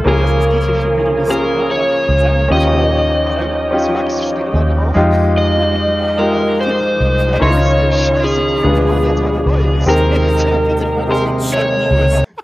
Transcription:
<<
  \new Staff \with { instrumentName = "Electric slide guitar" } { \time 6/8 \key aes \major \tempo 4. = 49 bes'4. bes'8 des''4 | ees''2 r4 | r8 ees''4 bes'8 c''4 | des''4 aes'2 |
bes'4. bes'8 des''4 | }
  \new Staff \with { instrumentName = "Grand piano" } { \time 6/8 \key aes \major <bes des' f' aes'>4 r8 <bes des' f' aes'>4 r8 | <des' ees' f' g'>4 r8 <des' ees' f' g'>4 r8 | <aes ees' f' g'>4 r8 <aes ees' f' g'>4 r8 | <des' ees' fes' f' c'''>4 r8 <d' f' aes' b'>4 r8 |
<c' g' aes' bes'>4 r8 <c g' aes' c'''>4 r8 | }
  \new Staff \with { instrumentName = "Grand piano" } { \clef bass \time 6/8 \key aes \major des4. r4. | ees4. r4. | r2. | des4. b,4. |
ees4. r4. | }
  \new Staff \with { instrumentName = "Tonewheel organ" } { \time 6/8 \key aes \major << { aes'2. | g'2.~ | g'2. | f'4. aes4.~ |
aes2. | } \\ { des'2. | ees'2.~ | ees'2. | des'4. d'4. |
c2. | } >> }
  \new Staff \with { instrumentName = "Tonewheel organ" } { \clef bass \time 6/8 \key aes \major << { bes2. | r2. | aes2. | ees'4. b4. |
bes2. | } \\ { f2.~ | f2.~ | f2. | ees4. f4. |
ees2. | } >> }
  \new Staff \with { instrumentName = "Fingered electric bass" } { \clef bass \time 6/8 \key aes \major des,2~ des,8 des,8 | ees,2~ ees,8 ees,8 | f,2~ f,8 c,8 | des,4. d,4 des,8 |
ees,2~ ees,8 des,8 | }
>>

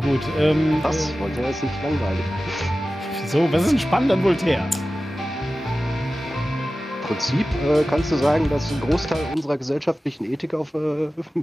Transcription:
<<
  \new Staff \with { instrumentName = "Clean electric guitar" } { \time 4/4 \key g \dorian \tempo 4 = 128 f'4. a'4 r8 g'4 | bes'4. a'8 g'4 f'8. r16 | e'4. a'4 r8 g'4 | bes'4. c''8 c''4 bes'8. r16 |
f'4. a'4 r8 g'4 | }
  \new Staff \with { instrumentName = "Overdriven electric guitar" } { \time 4/4 \key g \dorian <g, d g bes d'>8 <g bes d'>8 <g, d g bes d'>8 <g bes d'>4. <d g bes d'>8 <g bes d'>8 | <g, d g bes d'>8 <g bes d'>8 <g, d g bes d'>8 <g bes d'>4. <d g bes d'>8 <g bes d'>8 | <c g bes e'>8 <g bes e'>8 <c g bes e'>8 <g bes e'>4. <c g bes e'>8 <g bes e'>8 | <c g bes e'>8 <g bes e'>8 <c g bes e'>8 <g bes e'>4. <c g bes e'>8 <g bes e'>8 |
<d f a d'>8 <f a d'>8 <d f a d'>8 <f a d'>4. <d f a d'>8 <f a d'>8 | }
  \new Staff \with { instrumentName = "Picked electric bass" } { \clef bass \time 4/4 \key g \dorian g,,8. g,16 g,,16 r16 c,16 d,4.~ d,16 g,,16 r16 | f,,8. g,16 g,,16 r16 f,,16 g,8 r4 r16 g,16 g,,16 | c,8. c16 c,16 r16 e,16 g,4.~ g,16 c,16 r16 | bes,,8. c16 c,16 r16 bes,,16 c8 r4 r16 c16 c,16 |
d,8. d16 d,16 r16 g,16 a,,4.~ a,,16 d,16 r16 | }
  \new DrumStaff \with { instrumentName = "Drums" } \drummode { \time 4/4 r4 r4 r4 r4 | r4 r4 r4 r4 | r4 r4 r4 r4 | r4 r4 r4 r4 |
bd8 hh8 <bd ss>8 hh8 bd8 hh8 <bd ss>8 hh8 | }
>>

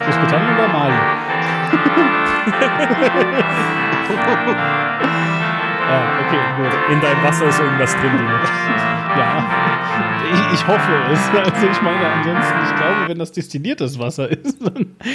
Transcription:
<<
  \new Staff \with { instrumentName = "Pipe organ" } { \time 4/4 \key g \minor \tempo 4 = 73 << { c''8 a'8 bes'8 a'16 g'16 f'4 a'16 bes'16 c''16 d''16 | e''4 g''8 f''8 e''4 c''4 | d''16 c''16 bes'8 a'8 c''8 d''8 e''8 d''16 c''16 bes'8 | r1 | } \\ { e'8 f'8 g'8 r4. g'8 f'8 | e'4 d'4 c'8 a'4. | f'2. g'8 a'8 | f'16 e'16 d'8 c'8 e'8 f'8 g'8 f'16 e'16 d'8 | } >> }
  \new Staff \with { instrumentName = "Pipe organ" } { \clef bass \time 4/4 \key g \minor << { bes4 bes8 c'8 d'4 c'8 a8 | g8 a8 bes8 c'16 bes16 a16 g16 a16 bes16 c'4 | a4 g16 f16 g16 a16 bes4 g8 f8 | a4 g4 f4 bes8 a8 | } \\ { <e, e>16 <f, f>16 <e, e>8 <d, d>8 <e, e>8 <f, f>16 <g, g>16 a8 <f, f>4 | <e, e>16 <d, d>16 <c, c>8 <bes,, bes,>8 <d, d>8 <e, e>8 <f, f>8 <e, e>16 <d, d>16 <c, c>8 | <d, d>8 <e, e>8 <d, d>8 <c, c>8 <bes,, bes,>8 <a,, a,>8 <bes,, bes,>8 <c, c>8 | <a,, a,>8 <a,, a,>8 <d, d>8 <c, c>8 <bes,, bes,>8 <a,, a,>8 <d, d>4 | } >> }
>>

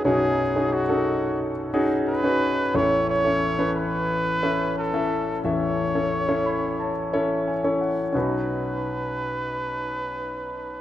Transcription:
<<
  \new Staff \with { instrumentName = "Trumpet" } { \time 4/4 \key b \mixolydian \tempo 4 = 89 gis'4 fis'4 r4 b'4 | cis''8 cis''4 b'4. a'4 | cis''2. r4 | b'1 | }
  \new Staff \with { instrumentName = "Grand piano" } { \time 4/4 \key b \mixolydian << { r1 | r1 | r4. b''8 a''8 a''8 gis''8 fis''8 | r1 | } \\ { <cis' dis' fis' cis''>8 r16 <cis' dis' fis' gis'>16 r16 <cis' dis' fis' a'>4 r16 <cis' dis' fis' gis'>8 r16 <cis' dis' fis' b'>8 r16 | <cis' e' a' cis''>8 r16 <cis' e' a' cis''>16 r16 <cis' e' a' b'>4 r16 <cis' e' a' e''>8 r16 <cis' e' a' e''>8 r16 | <cis' e' a' e''>8 r16 <cis' e' a' cis''>16 r16 <cis' e' a' cis''>4 r16 <cis' e' a' cis''>8 r16 <cis' e' a' cis''>8 r16 | <cis' dis' fis' b'>1 | } >> }
  \new Staff \with { instrumentName = "Grand piano" } { \clef bass \time 4/4 \key b \mixolydian <b,, fis,>1 | <a,, e,>1 | <a,, e,>1 | b,,1 | }
>>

